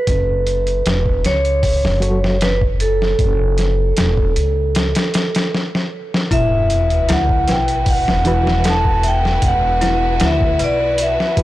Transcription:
0.00 1.22 B4 medium
0.07 0.82 F#1 medium
0.07 kick loud
0.07 closed hi-hat medium
0.47 closed hi-hat medium
0.67 closed hi-hat soft
0.86 1.21 E1 loud
0.86 snare loud
0.86 closed hi-hat medium
1.06 kick medium
1.24 1.86 C#2 medium
1.24 2.45 C#5 loud
1.24 snare medium
1.24 closed hi-hat medium
1.45 closed hi-hat soft
1.63 kick loud
1.63 open hi-hat medium
1.85 3.16 F#1 loud
1.85 snare medium
2.00 2.36 F#3 medium
2.00 2.37 F#4 medium
2.00 2.37 A4 medium
2.00 2.38 C#5 medium
2.00 closed hi-hat medium
2.24 snare medium
2.41 2.60 B4 medium
2.41 snare loud
2.41 closed hi-hat medium
2.61 kick medium
2.80 5.49 A4 medium
2.80 closed hi-hat medium
3.02 snare soft
3.19 3.94 F#1 medium
3.19 kick loud
3.19 closed hi-hat medium
3.58 snare soft
3.58 closed hi-hat medium
3.97 4.32 E1 loud
3.97 snare loud
3.97 closed hi-hat medium
4.17 kick medium
4.36 4.92 C#2 medium
4.36 closed hi-hat medium
4.75 snare loud
4.75 closed hi-hat medium
4.95 snare loud
4.95 closed hi-hat medium
5.14 snare loud
5.14 closed hi-hat medium
5.35 snare loud
5.35 closed hi-hat medium
5.54 snare medium
5.75 snare medium
6.14 snare medium
6.31 7.05 E1 medium
6.31 11.43 B3 medium
6.31 6.68 E4 medium
6.31 11.43 E4 medium
6.31 11.43 F#4 medium
6.31 11.43 B4 medium
6.31 7.12 E5 loud
6.31 kick loud
6.31 closed hi-hat medium
6.31 sub drop medium
6.70 closed hi-hat medium
6.90 closed hi-hat soft
7.09 7.44 D2 loud
7.09 7.44 E4 loud
7.09 7.51 F#5 loud
7.09 snare loud
7.09 closed hi-hat medium
7.29 kick medium
7.48 8.10 B1 medium
7.48 8.22 B4 medium
7.48 7.89 G5 medium
7.48 snare medium
7.48 closed hi-hat medium
7.68 closed hi-hat soft
7.86 8.68 F#5 medium
7.86 kick loud
7.86 open hi-hat medium
8.08 9.40 E1 loud
8.08 snare medium
8.25 8.60 E3 medium
8.25 8.61 E4 medium
8.25 8.61 F#4 medium
8.25 8.62 B4 medium
8.25 closed hi-hat medium
8.47 snare medium
8.64 9.02 A4 medium
8.64 snare loud
8.64 closed hi-hat medium
8.69 9.07 A5 loud
8.85 kick medium
9.03 9.41 E5 medium
9.03 closed hi-hat medium
9.08 9.46 G5 medium
9.25 snare soft
9.42 10.17 E1 loud
9.42 kick loud
9.42 closed hi-hat medium
9.47 10.25 F#5 loud
9.81 10.17 E4 loud
9.81 snare soft
9.81 closed hi-hat medium
10.20 10.55 D2 loud
10.20 10.56 E4 loud
10.20 snare loud
10.20 closed hi-hat medium
10.25 10.59 E5 medium
10.41 kick medium
10.59 11.15 B1 medium
10.59 11.43 B4 medium
10.59 closed hi-hat medium
10.64 11.02 D5 medium
10.98 11.43 E5 medium
10.98 closed hi-hat medium
11.20 snare soft
11.36 11.43 E3 medium
11.36 11.43 E4 medium
11.36 11.43 F#4 medium
11.36 11.43 B4 medium
11.36 kick loud
11.36 closed hi-hat medium

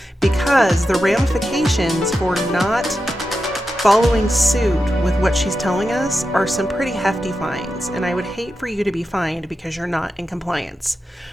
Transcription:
0.23 0.54 B1 loud
0.23 3.06 D3 medium
0.23 2.09 F#3 medium
0.23 2.09 B3 medium
0.23 3.06 B3 medium
0.23 2.09 D4 medium
0.23 2.12 F#4 medium
0.23 2.09 B4 loud
0.23 4.00 B4 medium
0.23 0.85 D5 loud
0.23 0.30 D5 loud
0.23 0.85 D5 loud
0.23 kick loud
0.23 clap soft
0.23 riser medium
0.23 high conga medium
0.35 0.42 F#4 medium
0.47 0.54 F#4 medium
0.47 open hi-hat loud
0.59 0.89 B1 medium
0.59 0.66 D5 medium
0.59 high conga medium
0.70 0.78 F#4 medium
0.70 kick loud
0.70 clap medium
0.83 0.90 C#5 medium
0.94 1.02 F#4 medium
0.94 1.56 C#5 loud
0.94 1.56 C#5 medium
0.94 cross-stick medium
0.94 open hi-hat loud
0.94 high conga medium
1.06 1.37 F#1 medium
1.06 1.13 F#4 medium
1.18 1.25 F#4 medium
1.18 kick loud
1.18 clap medium
1.30 1.37 C#5 medium
1.30 cross-stick medium
1.30 high conga medium
1.42 1.73 B1 loud
1.42 1.49 F#4 medium
1.42 open hi-hat loud
1.42 low conga medium
1.54 1.61 F#4 medium
1.66 1.73 A4 loud
1.66 kick loud
1.66 clap medium
1.78 1.86 B1 medium
1.78 1.85 F#4 medium
1.78 high conga medium
1.89 1.97 F#4 medium
1.89 open hi-hat loud
2.02 2.09 A4 medium
2.13 2.44 G1 loud
2.13 3.04 G3 medium
2.13 3.04 B3 medium
2.13 3.04 D4 medium
2.13 3.08 G4 medium
2.13 2.21 G4 medium
2.13 3.04 B4 medium
2.13 kick loud
2.13 clap medium
2.13 high conga medium
2.25 2.32 G4 medium
2.37 3.23 D5 loud
2.37 2.44 D5 medium
2.37 clap medium
2.37 open hi-hat loud
2.49 2.80 G1 loud
2.49 2.56 G4 medium
2.49 high conga medium
2.61 2.68 G4 medium
2.61 kick loud
2.61 clap medium
2.73 2.80 G4 medium
2.85 2.92 C#5 medium
2.85 cross-stick medium
2.85 clap medium
2.85 open hi-hat loud
2.85 high conga medium
2.97 3.27 E1 medium
2.97 3.04 G4 medium
3.08 4.03 E3 medium
3.08 4.03 G3 medium
3.08 3.99 G3 medium
3.08 3.99 E4 medium
3.08 4.03 F#4 medium
3.08 3.99 F#4 medium
3.08 3.99 B4 medium
3.08 3.16 E5 loud
3.08 kick loud
3.08 clap medium
3.21 3.28 E4 medium
3.21 clap medium
3.21 high conga medium
3.32 3.63 E1 loud
3.32 3.40 E4 medium
3.32 3.94 C#5 medium
3.32 3.94 C#5 loud
3.32 clap loud
3.32 open hi-hat loud
3.44 3.94 D5 loud
3.44 clap medium
3.56 kick loud
3.56 clap loud
3.68 3.77 E1 medium
3.68 clap medium
3.68 high conga loud
3.80 clap loud
3.80 open hi-hat loud
3.92 clap loud
4.04 5.43 B1 loud
4.04 8.30 D3 medium
4.04 8.30 F#3 medium
4.04 8.30 B3 medium
4.04 8.30 D4 medium
4.04 8.30 F#4 medium
4.04 8.30 B4 medium
4.04 8.30 D5 loud
4.04 8.30 D5 medium
4.04 kick loud
4.04 snare loud
4.04 clap medium

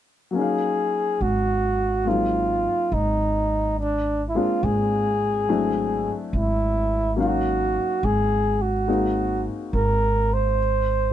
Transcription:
0.31 2.04 F#3 soft
0.31 2.05 A#3 soft
0.35 2.07 C#4 soft
0.35 2.07 D#4 soft
0.35 1.23 G#4 medium
0.42 2.10 F5 soft
1.21 2.66 G#1 soft
1.21 2.09 F#4 medium
2.05 3.77 G#3 soft
2.05 3.78 A#3 soft
2.05 3.78 C4 soft
2.05 3.79 D#4 soft
2.05 2.95 F4 medium
2.10 3.79 F#3 soft
2.92 4.37 G#1 medium
2.92 3.78 D#4 medium
3.80 4.23 D4 medium
4.29 4.38 E4 soft
4.35 5.48 G#3 soft
4.35 5.48 A#3 soft
4.35 5.47 C4 soft
4.35 5.48 D4 soft
4.35 5.49 F4 soft
4.35 4.66 F4 medium
4.63 6.07 G#1 medium
4.63 6.16 G#4 medium
5.48 7.14 F#3 soft
5.48 7.18 A3 soft
5.48 7.18 C4 soft
5.48 7.19 D4 soft
5.48 7.19 E4 soft
6.33 7.77 G#1 medium
6.33 7.15 E4 soft
7.16 8.87 F#3 soft
7.16 8.86 A#3 soft
7.16 8.88 C#4 soft
7.16 8.87 D#4 soft
7.20 8.07 F#4 medium
7.20 8.89 F5 soft
8.03 9.47 G#1 medium
8.03 8.63 G#4 medium
8.62 9.46 F#4 medium
8.88 10.58 G#3 soft
8.88 10.58 A#3 soft
8.88 10.58 C4 soft
8.88 10.58 D#4 soft
8.88 10.58 F#4 soft
9.73 11.12 G#1 soft
9.73 10.35 A#4 medium
10.34 11.12 C5 medium

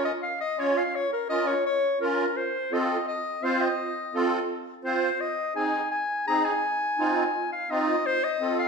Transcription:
0.00 0.11 C#4 medium
0.00 0.11 F4 medium
0.00 0.12 A#4 medium
0.05 0.13 D#5 medium
0.23 0.39 F5 medium
0.41 0.61 D#5 loud
0.57 0.82 C#4 medium
0.57 0.83 F4 medium
0.57 0.83 C#5 medium
0.57 0.79 C#5 medium
0.77 0.97 F5 medium
0.95 1.12 C#5 loud
1.13 1.29 A#4 medium
1.29 1.54 C#4 medium
1.29 1.54 F4 medium
1.29 1.54 A#4 medium
1.29 1.48 D#5 loud
1.47 1.65 C#5 medium
1.66 1.98 C#5 medium
2.00 2.25 C#4 medium
2.00 2.25 F4 medium
2.00 2.38 A#4 medium
2.00 2.26 A#4 medium
2.37 2.75 C5 loud
2.72 2.97 C4 medium
2.72 2.97 F4 medium
2.72 2.97 A4 medium
2.72 3.07 D#5 medium
3.08 3.45 D#5 medium
3.43 3.68 C4 medium
3.43 3.68 F4 medium
3.43 3.68 C5 medium
3.43 3.63 F5 medium
3.61 4.41 D#5 medium
4.14 4.39 C4 medium
4.14 4.39 F4 medium
4.14 4.39 A4 medium
4.84 5.10 C4 medium
4.84 5.10 F4 medium
4.84 5.10 C5 medium
4.84 5.22 C5 medium
5.21 5.55 D#5 loud
5.55 5.81 C4 medium
5.55 5.81 D#4 medium
5.55 5.81 G#4 medium
5.55 5.89 G#5 medium
5.92 6.25 G#5 medium
6.27 6.52 C4 medium
6.27 6.53 D#4 medium
6.27 6.53 G#4 medium
6.27 6.46 A#5 loud
6.45 7.52 G#5 medium
6.98 7.24 C4 medium
6.98 7.24 D#4 medium
6.98 7.24 F4 medium
7.52 7.72 F5 medium
7.70 7.95 C4 medium
7.70 7.95 D#4 medium
7.70 7.96 F4 medium
7.70 8.08 D#5 loud
8.06 8.26 C5 loud
8.24 8.58 D#5 loud
8.40 8.66 C4 medium
8.40 8.66 F4 medium
8.40 8.66 A4 medium
8.59 8.68 F5 medium

